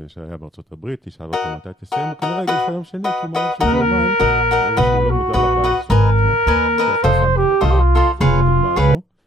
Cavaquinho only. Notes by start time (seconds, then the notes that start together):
1.33 F#4 A#4 D#5 F#5
1.92 F#4 A#4 D#5 F#5
2.22 F#4 A#4 D#5 F#5
2.47 F#4 B4 D#5 F#5
3.04 F#4 B4 D#5 F#5
3.35 F#4 B4 D#5 F#5
3.60 F#4 A#4 D#5 F#5
4.19 F#4 A#4 D#5 F#5
4.51 F#4 A#4 D#5 F#5
4.77 F#4 B4 D#5 F#5
5.33 F#4 B4 D#5 F#5
5.64 F#4 B4 D#5 F#5
5.90 A#4 B4 D#5 G#5
6.47 A#4 B4 D#5 G#5
6.78 A#4 B4 D#5 G#5
7.04 F4 A4 C5 D#5
7.61 F4 A4 C5 D#5
7.95 F4 A4 C5 D#5
8.21 G#4 B4 C#5 F5
8.76 G#4 B4 C#5 F5